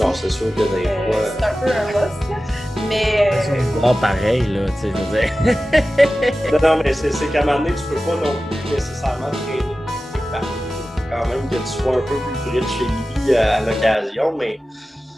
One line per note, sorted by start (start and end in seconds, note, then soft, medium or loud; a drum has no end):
0.00 0.37 E1 loud
0.00 4.36 E3 medium
0.00 0.28 B3 medium
0.00 0.57 E4 medium
0.00 13.12 E4 medium
0.00 4.36 G#4 medium
0.00 4.36 B4 medium
0.00 kick loud
0.00 crash loud
0.29 1.10 B3 medium
0.29 kick loud
0.29 hi-hat pedal medium
0.29 open hi-hat medium
0.44 0.79 G#1 medium
0.57 1.38 E4 medium
0.57 0.95 B4 loud
0.57 0.96 B4 medium
0.57 snare loud
0.57 hi-hat pedal medium
0.57 open hi-hat medium
0.84 1.19 G#1 medium
0.84 1.66 G#4 medium
0.84 kick loud
0.84 hi-hat pedal medium
0.84 open hi-hat medium
0.96 1.48 B4 medium
0.96 1.49 B4 medium
1.12 2.20 B3 medium
1.12 hi-hat pedal medium
1.12 open hi-hat medium
1.39 1.86 E1 loud
1.39 1.93 E4 medium
1.39 kick medium
1.39 hi-hat pedal medium
1.39 open hi-hat medium
1.52 1.67 F#4 medium
1.52 1.65 F#4 medium
1.66 2.04 G#4 medium
1.66 3.03 G#4 medium
1.66 snare loud
1.66 hi-hat pedal medium
1.66 open hi-hat medium
1.94 2.18 F#1 medium
1.94 2.76 E4 medium
1.94 hi-hat pedal medium
1.94 open hi-hat medium
2.21 2.57 E1 loud
2.21 2.47 B3 medium
2.21 kick loud
2.21 hi-hat pedal medium
2.21 open hi-hat loud
2.49 3.30 B3 medium
2.49 kick medium
2.49 hi-hat pedal medium
2.49 open hi-hat medium
2.62 2.97 G#1 medium
2.76 3.58 E4 medium
2.76 3.15 G#4 loud
2.76 3.15 G#4 medium
2.76 snare loud
2.76 hi-hat pedal medium
2.76 open hi-hat medium
3.04 3.27 F#1 medium
3.04 3.17 F#4 medium
3.04 kick medium
3.04 hi-hat pedal medium
3.04 open hi-hat medium
3.17 3.84 G#4 medium
3.17 3.69 G#4 loud
3.17 3.69 G#4 medium
3.30 3.54 G#1 medium
3.30 4.40 B3 medium
3.30 hi-hat pedal medium
3.30 open hi-hat medium
3.58 3.82 C#2 medium
3.58 4.13 E4 medium
3.58 hi-hat pedal medium
3.58 open hi-hat medium
3.72 3.85 D#4 medium
3.72 3.87 D#4 medium
3.85 4.09 B1 loud
3.85 4.24 E4 medium
3.85 4.25 E4 medium
3.85 4.46 G#4 medium
3.85 snare loud
3.85 hi-hat pedal medium
3.85 open hi-hat medium
4.13 4.36 E1 medium
4.13 4.95 E4 medium
4.13 kick loud
4.13 hi-hat pedal medium
4.13 open hi-hat medium
4.40 4.75 A1 loud
4.40 8.74 A3 medium
4.40 8.74 C#4 medium
4.40 4.67 C#4 medium
4.40 kick loud
4.40 hi-hat pedal medium
4.40 open hi-hat loud
4.68 5.48 C#4 medium
4.68 kick loud
4.68 hi-hat pedal medium
4.68 open hi-hat medium
4.81 5.16 C#2 medium
4.94 5.77 E4 medium
4.94 5.32 E5 medium
4.94 5.36 E5 loud
4.94 snare loud
4.94 hi-hat pedal medium
4.94 open hi-hat medium
5.22 5.57 C#2 medium
5.22 6.03 A4 medium
5.22 kick medium
5.22 hi-hat pedal medium
5.22 open hi-hat medium
5.36 5.62 E5 medium
5.36 5.62 E5 loud
5.50 6.58 C#4 medium
5.50 hi-hat pedal medium
5.50 open hi-hat medium
5.77 6.24 A1 medium
5.77 6.31 E4 medium
5.77 kick medium
5.77 hi-hat pedal medium
5.77 open hi-hat medium
6.04 7.40 A4 medium
6.04 6.43 C#5 loud
6.04 6.43 C#5 medium
6.04 snare loud
6.04 hi-hat pedal medium
6.04 open hi-hat medium
6.32 6.55 G#1 medium
6.32 7.14 E4 medium
6.32 hi-hat pedal medium
6.32 open hi-hat medium
6.45 6.71 C#5 medium
6.45 6.71 C#5 loud
6.59 6.94 A1 loud
6.59 6.86 C#4 medium
6.59 kick loud
6.59 hi-hat pedal medium
6.59 open hi-hat loud
6.86 7.68 C#4 medium
6.86 kick loud
6.86 hi-hat pedal medium
6.86 open hi-hat medium
7.00 7.35 C#2 medium
7.14 7.95 E4 medium
7.14 7.52 B4 medium
7.14 7.53 B4 loud
7.14 snare loud
7.14 hi-hat pedal medium
7.14 open hi-hat medium
7.41 7.65 B1 medium
7.41 8.23 A4 medium
7.41 kick medium
7.41 hi-hat pedal medium
7.41 open hi-hat medium
7.54 7.68 B4 loud
7.54 7.70 B4 medium
7.68 7.92 C#2 medium
7.68 8.78 C#4 medium
7.68 7.94 A4 medium
7.68 7.95 A4 loud
7.68 kick medium
7.68 hi-hat pedal medium
7.68 open hi-hat medium
7.95 8.19 F#2 medium
7.95 8.52 E4 medium
7.95 8.46 A4 medium
7.95 8.47 A4 medium
7.95 hi-hat pedal medium
7.95 open hi-hat medium
8.24 8.47 E2 loud
8.24 8.84 A4 medium
8.24 snare medium
8.51 8.74 F#1 medium
8.51 9.32 E4 medium
8.51 snare loud
8.65 snare medium
8.77 9.20 E1 loud
8.77 13.12 E3 medium
8.77 9.05 B3 medium
8.77 13.12 G#4 medium
8.77 13.12 B4 medium
8.77 kick loud
8.77 hi-hat pedal medium
8.77 open hi-hat loud
9.05 9.86 B3 medium
9.05 kick medium
9.05 hi-hat pedal medium
9.05 open hi-hat medium
9.20 9.54 G#1 medium
9.32 10.14 E4 medium
9.32 9.84 G#4 medium
9.32 snare medium
9.32 hi-hat pedal medium
9.32 open hi-hat medium
9.60 9.95 G#1 medium
9.60 10.41 G#4 medium
9.60 kick loud
9.60 hi-hat pedal medium
9.60 open hi-hat medium
9.87 10.96 B3 medium
9.87 9.95 B4 loud
9.87 10.00 B4 medium
9.87 hi-hat pedal medium
9.87 open hi-hat medium
10.14 10.70 E1 medium
10.14 10.70 E4 medium
10.14 10.41 A4 loud
10.14 10.40 A4 medium
10.14 kick loud
10.14 hi-hat pedal medium
10.14 open hi-hat medium
10.42 11.79 G#4 medium
10.42 10.80 B4 medium
10.42 10.81 B4 medium
10.42 snare loud
10.42 hi-hat pedal medium
10.42 open hi-hat medium
10.70 10.93 F#1 medium
10.70 11.52 E4 medium
10.70 hi-hat pedal medium
10.70 open hi-hat medium
10.97 11.32 E1 loud
10.97 11.23 B3 medium
10.97 kick loud
10.97 hi-hat pedal medium
10.97 open hi-hat loud
11.25 12.06 B3 medium
11.25 kick medium
11.25 hi-hat pedal medium
11.25 open hi-hat medium
11.39 11.73 G#1 medium
11.51 12.34 E4 medium
11.51 12.03 G#4 medium
11.51 12.07 G#4 loud
11.51 snare loud
11.51 hi-hat pedal medium
11.51 open hi-hat medium
11.79 12.07 F#1 medium
11.79 11.93 F#4 medium
11.79 kick loud
11.79 hi-hat pedal medium
11.79 open hi-hat medium
11.93 12.61 G#4 medium
12.07 12.30 G#1 loud
12.07 13.16 B3 medium
12.07 12.62 B4 loud
12.07 12.58 B4 medium
12.07 hi-hat pedal medium
12.07 open hi-hat medium
12.34 12.58 C#2 medium
12.34 12.88 E4 medium
12.34 hi-hat pedal medium
12.34 open hi-hat medium
12.61 12.85 B1 loud
12.61 13.22 G#4 medium
12.61 13.00 B4 medium
12.61 13.00 B4 loud
12.61 snare loud
12.61 hi-hat pedal medium
12.61 open hi-hat medium
12.89 13.12 G#1 medium
12.89 13.70 E4 medium
12.89 kick medium
12.89 hi-hat pedal medium
12.89 open hi-hat medium
13.16 13.51 A1 loud
13.16 13.95 A3 medium
13.16 13.41 C#4 loud
13.16 13.95 C#4 medium
13.16 13.95 E4 medium
13.16 kick loud
13.16 hi-hat pedal medium
13.16 open hi-hat loud
13.43 13.95 C#4 medium
13.43 kick medium
13.43 hi-hat pedal medium
13.43 open hi-hat medium
13.57 13.92 C#2 medium
13.70 13.95 E4 medium
13.70 13.95 C#5 loud
13.70 13.95 C#5 medium
13.70 snare medium
13.70 hi-hat pedal medium
13.70 open hi-hat medium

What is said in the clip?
Non, c'est sûr que des euh, fois... C'est un peu un boss, Mais... C'est voir pareil, là, tu sais, je veux dire. non, non, mais c'est qu'à un moment donné, tu peux pas non plus nécessairement traîner le public partout. Il faut quand même que tu sois un peu plus près de chez lui à l'occasion, mais